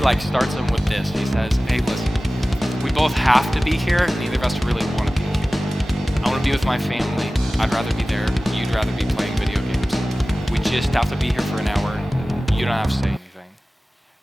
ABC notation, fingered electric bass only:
X:1
M:4/4
L:1/8
Q:1/4=164
K:Ador
V:1 name="Fingered electric bass" clef=bass
G,,, G,,, G,,, G,,, G,,, G,,, C,,2 | B,,, B,,, A,,,2 B,,,2 B,,,2 | B,,, B,,, A,,,2 B,,,2 A,,,2 | G,,, G,,, E,,,2 G,,,2 G,,,2 |
G,,, G,,, E,,,2 G,,,2 G,,,2 | B,,, B,,, A,,,2 B,,,2 B,,,2 | B,,, B,,, A,,,2 B,,,2 B,,,2 | G,,, G,,, E,,,2 G,,,2 G,,,2 |
G,,, G,,, E,,,2 G,,,2 C,,2 |]